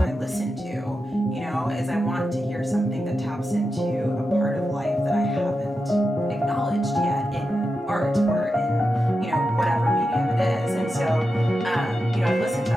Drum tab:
HH |o-----o-o-----o-o-----o-o------o|o-----o-o-----o-o-----o-o-----o-|o-----o-o-----o-o-----o-o-----o-|o-----o-o-----o-o-----o-o-----o-|

HH |o-----o-o-----o-o-----o-o-----o-|o-----o-o-----o-o-----o-o-----o-|